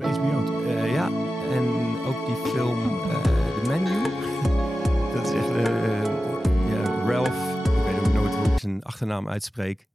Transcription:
Already playing: E5
0.04 A2 E3 A3 C#4 E4 A4 E5 C#6
0.44 A3 C#4 E4 A4
0.65 A3 C#4 E4 A4
0.85 A2 E3 A3 C#4 E4 A4
1.24 A3 C#4 E4 A4
1.44 A3 C#4 E4 A4
1.84 A3 C#4 E4 A4
2.04 A3 C#4 E4 A4
2.24 A3 C#4 E4 A4
2.44 A2 E3 A3 C#4 E4 A4, snare
2.64 A3 C#4 E4 A4
2.85 mid tom
3.05 floor tom
3.24 C#2 C#3 G#3 C#4 F4 G#4 G#5, kick, closed hi-hat
3.43 C#4 F4 G#4
3.63 G#3 C#4 F4 G#4, closed hi-hat
3.84 F2 C#4 F4 G#4
4.04 C#3 G#3 C#4 F4 G#4, cross-stick, closed hi-hat
4.44 G#2 F3 G#3 C#4 F4 G#4 C#5, kick, closed hi-hat
4.50 D5
4.59 F4 C#5
4.64 C#4 F4 G#4
4.85 kick, closed hi-hat
5.03 C#4 F4 G#4
5.24 G#3 C#4 F4 G#4 C#5, closed hi-hat
5.43 C#4 F4 G#4
5.64 C#3 G#3 C#4 F4 G#4 F5, cross-stick, closed hi-hat
5.84 C#4 F4 G#4
6.05 A4 E5, closed hi-hat
6.44 F#2 C#3 F#3 A3 C#4 F#4 A4 F#5 C#6, kick, closed hi-hat
6.84 F#3 A3 F#4 A4 F#5, closed hi-hat
7.04 F#2 F#3 A3 F#4 A4
7.24 F#2 C#3 F#3 A3 F#4 A4 F#5, cross-stick, closed hi-hat
7.64 C#3 F#3 A3 F#4 A4, kick, closed hi-hat
7.84 F#3 A3 F#4 A4
8.04 F#3 A3 C#4, kick, closed hi-hat
8.24 F#3 A3 F#4 A4
8.44 F#3 A3 F#4 A4, kick, closed hi-hat

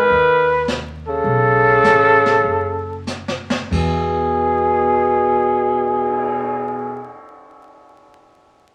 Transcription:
Already playing: D#3 B4
0.10 D#2, brush sweep
0.68 snare, hi-hat pedal
1.08 C#3 A4
1.24 B1, brush sweep
1.83 A1, snare, hi-hat pedal
2.26 snare
2.44 F#1, brush sweep
3.07 snare, hi-hat pedal
3.28 snare
3.50 snare
3.71 E2 B2 G#4, kick, crash
4.17 cymbal swell

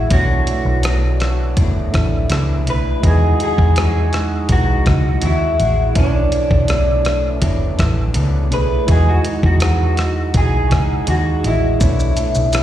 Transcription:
Already playing: G#3 F#4
0.08 B1 B2 E3 A3 D4 E4, kick, closed hi-hat
0.12 A3 D4 F#4 C#5
0.47 E3 A3 D4, closed hi-hat
0.65 B1
0.83 B2 E3 A3 D4, cross-stick, closed hi-hat
1.20 E3 A3 D4, cross-stick, closed hi-hat
1.57 F#1 B2 E3 A3 D4, kick, closed hi-hat
1.92 A1 A3 D4 E4 E5, kick, cross-stick, closed hi-hat
1.97 E3
2.30 C#2 B2 E3 A3 D4, cross-stick, closed hi-hat
2.67 B1 E3 A3 D4 B4, closed hi-hat
3.00 E2 E3 G#3 E4, kick, closed hi-hat
3.04 G#3 D#4 F#4 G#4 D#5
3.40 G#3 D#4 F#4 G#4, closed hi-hat
3.58 E2, kick
3.76 E3 G#3 D#4 F#4, cross-stick, closed hi-hat
4.12 G#3 D#4 F#4, cross-stick, closed hi-hat
4.49 B1 E3 G#3 D#4 F#4, kick, closed hi-hat
4.86 C#2 G#3 D#4 F#4, kick, cross-stick, closed hi-hat
5.22 D#2 G#3 E4 F#4, closed hi-hat
5.58 A1 G#3 F#4, closed hi-hat
5.94 B1 B2 E3 A3 D4 E4, kick, closed hi-hat
5.98 D4 B4
6.05 C#5
6.31 E3 A3 D4, closed hi-hat
6.51 B1, kick
6.68 B2 E3 A3 D4, cross-stick, closed hi-hat
7.04 E3 A3 D4, cross-stick, closed hi-hat
7.34 C#4
7.41 F#1 B2 E3 A3 D4, kick, closed hi-hat
7.77 A1 E3 A3 D4, kick, cross-stick, closed hi-hat
8.13 C#2 B2 E3 A3 D4, closed hi-hat
8.50 B1 E3 A3 D4 E4 G#4 B4, closed hi-hat
8.85 E2 E3 G#3 D#4 E4 F#4, kick, closed hi-hat
8.90 F#4 G#4 D#5
9.09 F#4
9.24 G#3 D#4 F#4, closed hi-hat
9.43 E2 F#4, kick
9.60 E3 G#3 D#4 F#4, cross-stick, closed hi-hat
9.96 G#3 D#4 F#4, cross-stick, closed hi-hat
10.34 B1 E3 G#3 D#4 F#4 G#4, kick, closed hi-hat
10.69 C#2 G#3 D#4 F#4, kick, cross-stick, closed hi-hat
11.07 D#2 G#3 D#4 F#4, closed hi-hat
11.42 A1 G#3 E4 F#4 D#5, closed hi-hat
11.47 E4
11.78 B1 B2 E3 A3 D4 E4, kick, closed hi-hat, shaker
11.83 C#5
12.00 shaker
12.16 E3 A3 D4, closed hi-hat, shaker
12.35 B1, shaker
12.52 B2 E3 A3 D4, cross-stick, closed hi-hat, shaker

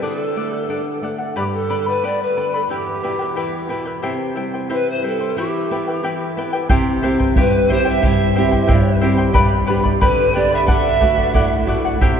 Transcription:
0.02 D3 G#4 A4 D5 F#5
0.19 A4
0.36 A3 A4 D5 F#5
0.52 D5 F#5
0.69 D4 A4 D5 F#5
1.02 A3 A4 D5 F#5
1.19 D5 F#5
1.36 G2 G4 B4 D5 G5 B5
1.54 A4
1.69 D3 B4 D5 G5 B5
1.86 B4 D5 B5
2.04 B3 G4 B4 D5 G5 B5
2.22 B4
2.37 D3 B4 D5 G5 B5
2.54 A4 B4 D5 B5
2.69 E2 E4 G4 B4 E5 G5
3.03 B2 E4 B4 E5 G5
3.19 E4 B4 G5
3.35 E3 E4 G4 B4 E5 G5
3.69 B2 E4 B4 E5 G5
3.85 E4 B4 G5
4.03 C3 E4 G4 C5 E5 G5
4.35 G3 E4 C5 E5 G5
4.54 E4 C5 G5
4.69 E4 G4 B4 C5 E5 G5
4.89 C5
5.03 G3 E4 A4 C5 E5 G5
5.20 E4 C5 G5
5.36 E3 E4 G4 B4 E5 G5
5.71 B3 E4 B4 E5 G5
5.87 E4 B4 G5
6.03 E3 E4 G4 B4 E5 G5
6.37 B3 E4 B4 E5 G5
6.53 E4 B4 G5
6.69 C3 E4 G4 C5 E5 G5, bombo low
7.03 C4 E4 G4 C5 E5 G5
7.20 E4 C5 G5, bombo low
7.36 G2 E4 G4 B4 E5 G5, bombo low
7.69 C4 E4 G4 C5 E5 G5
7.85 E4 C5 E5 G5
8.02 G2 E4 G4 C5 E5 G5, bombo low
8.06 E5
8.35 C4 E4 G4 C5 E5 G5
8.52 E4 C5 G5, bombo low
8.67 G2 E4 G4 C5 E5 G5, bombo low
9.01 C4 E4 G4 C5 E5 G5
9.17 E4 C5 G5
9.33 G2 G4 B4 D5 G5 B5, bombo low
9.67 B3 D4 G4 B4 D5 G5 B5
9.84 B4 D5 B5, bombo low
10.01 D3 G4 B4 D5 G5 B5, bombo low
10.34 B3 D4 G4 B4 D5 G5 B5
10.52 B4 D5 E5 B5
10.67 D3 A4 D5 E5 F#5, bombo low
11.00 A3 D4 F#4 A4 D5 F#5, bombo low
11.18 D5 F#5, bombo low
11.34 A2 A4 D5 F#5, bombo low
11.67 A3 D4 F#4 A4 D5 F#5, bombo low
11.85 D5 F#5
12.01 C3 E4 G4 C5 E5 G5, bombo low

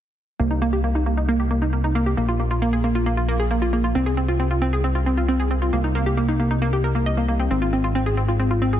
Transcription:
0.40 C2 A#3
0.51 D#4
0.62 A#3
0.73 G4
0.84 A#3
0.95 D#4
1.06 A#3
1.17 D#4
1.29 A#3
1.40 G4
1.51 A#3
1.62 D#4
1.73 A#3
1.84 D#4
1.95 A#3
2.06 G4
2.17 A#1 A#3
2.29 F4
2.40 A#3
2.51 F4
2.62 A#3
2.73 G#4
2.84 A#3
2.95 F4
3.06 A#3
3.17 F4
3.29 A#3
3.40 G#4
3.51 A#3
3.62 F4
3.73 A#3
3.84 F4
3.95 C2 C4
4.06 G#4
4.17 C4
4.28 F4
4.40 C4
4.51 F4
4.62 C4
4.73 G#4
4.84 C4
4.95 F4
5.06 C4
5.17 F4
5.28 C4
5.40 G#4
5.51 C4
5.62 F4
5.73 C2 A#3
5.84 D#4
5.95 A#3
6.06 G4
6.17 A#3
6.29 D#4
6.40 A#3
6.51 D#4
6.62 A#3
6.73 G4
6.84 A#4
6.95 A#3
7.06 D#5
7.17 A#3
7.28 A#3
7.40 C4
7.51 G#1 C4
7.62 F4
7.73 C4
7.84 F4
7.95 C4
8.06 G#4
8.17 C4
8.29 F4
8.40 C4
8.51 F4
8.62 C4
8.73 G#4

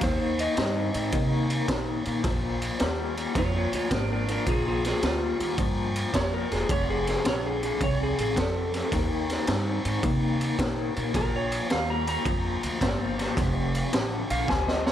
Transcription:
0.01 D#2 D#3 A#3 C5, kick, snare, ride
0.39 D#5, ride
0.57 G2 D#3 C4, snare, ride
0.94 G#2 D#3 C4, ride
1.12 C3 D#3 A#3, kick, ride
1.50 ride
1.68 A#2 D#3 A#3, kick, snare, ride
2.05 A#2 D#3 A#3, ride
2.24 A#1 A#2 F3, kick, snare, ride
2.62 ride
2.79 D#2 A#2 G3, snare, ride
3.17 A#2 G3, ride
3.35 F2 A#2 F3 F4 C#5, kick, snare, ride
3.56 F4 C#5
3.73 D2 F4 C#5, ride
3.91 G#1 A#2 F3 D4 A#4, kick, snare, ride
4.12 D4 A#4
4.28 A#2 F3 D4 A#4, ride
4.46 A#1 A#2 F3 F4 G#4, kick, ride
4.68 F4 G#4
4.85 F4 G#4, snare, ride
5.02 D2 A#2 G3 F4, snare, ride
5.40 D#2 A#2 G3, ride
5.57 G2 A#2 F3, kick, ride
5.96 ride
6.13 F2 A#2 F3 C#5, kick, snare, ride
6.34 A#4
6.51 E1 A#2 F3 G#4, snare, ride
6.69 F1 F2 C3 C#5, kick, ride
6.90 G#4
7.07 G#4, snare, ride
7.25 A#1 F2 D3 C#5, snare, ride
7.46 G#4
7.62 F2 D3 G#4, ride
7.81 C2 F2 C3 C#5, kick, ride
8.03 G#4
8.18 A1 G#4, ride
8.36 F2 C3 A4, kick, snare, ride
8.74 F2 C3, snare, ride
8.92 D#2 D#3 A#3, kick, snare, ride
9.29 snare, ride
9.47 G2 D#3 C4, snare, ride
9.85 G#2 D#3 C4, ride
10.03 C3 D#3 A#3, kick, ride
10.41 ride
10.59 A#2 D#3 A#3, kick, snare, ride
10.96 A#2 D#3 A#3, ride
11.14 A#1 A#2 F3 A#4, kick, snare, ride
11.36 C#5
11.52 ride
11.70 D#2 A#2 G3 F5, snare, ride
11.90 A#5
12.07 A#2 G3 A#5, ride
12.25 F2 A#2 F3, kick, ride
12.63 D2, ride
12.81 G1 A#2 F3, kick, snare, ride
13.18 A#2 F3, snare, ride
13.36 F1 F2 C3, kick, snare, ride
13.75 ride
13.93 A1 F2 D3, snare, ride
14.30 A#1 F2 D3 F5, ride
14.48 D2 F2 C3 G#5, kick, snare
14.68 D#5, snare
14.86 C#5, snare

